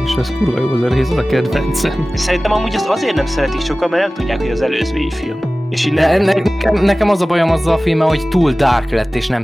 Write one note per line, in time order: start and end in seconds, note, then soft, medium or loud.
0.00 0.47 B1 loud
0.00 1.25 F#3 medium
0.00 1.27 B3 medium
0.00 1.29 D4 medium
0.00 0.17 E4 loud
0.00 1.31 F#4 medium
0.00 4.77 F#4 medium
0.00 1.49 D5 medium
0.00 1.49 B5 medium
0.00 1.49 D6 medium
0.19 0.28 F#4 medium
0.29 0.87 E4 medium
0.91 1.30 B1 loud
0.91 1.08 F#4 medium
1.11 1.50 A4 medium
1.29 1.45 F#3 medium
1.29 1.52 B3 medium
1.29 1.53 D4 soft
1.35 1.54 F#4 medium
1.47 4.13 F#3 medium
1.47 4.15 A3 medium
1.52 2.12 F#1 loud
1.52 4.17 C#4 medium
1.52 1.81 E4 loud
1.52 4.78 C#5 medium
1.52 4.78 A5 medium
1.52 4.78 C#6 medium
1.58 4.19 F#4 medium
1.83 1.92 F#4 medium
1.93 2.51 E4 medium
2.14 2.73 F#1 loud
2.55 2.72 F#4 medium
2.76 2.93 G4 medium
2.96 3.14 F#4 medium
3.17 3.76 F#1 loud
3.17 3.46 E4 medium
3.48 3.56 F#4 medium
3.58 4.16 E4 medium
4.17 4.59 F#1 loud
4.17 4.80 F#3 medium
4.17 4.81 A3 soft
4.17 4.82 C#4 medium
4.17 4.37 F#4 medium
4.22 4.83 E4 medium
4.40 4.79 A4 medium
4.81 5.21 B1 loud
4.81 5.10 E4 loud
5.12 5.21 F#4 medium
5.22 5.80 E4 medium
5.43 5.96 B2 loud
5.84 6.01 F#4 medium
5.94 6.21 D2 loud
6.05 6.22 G4 medium
6.20 6.44 B2 loud
6.25 6.42 F#4 medium
6.46 7.05 B1 loud
6.46 6.75 E4 loud
6.76 6.85 F#4 medium
6.87 7.45 E4 medium
7.48 7.88 B1 loud
7.48 7.66 F#4 medium
7.69 8.07 A4 medium
8.10 8.69 F#1 loud
8.10 8.39 E4 loud
8.41 8.49 F#4 medium
8.51 9.09 E4 medium
8.72 9.30 F#1 loud
9.13 9.30 F#4 medium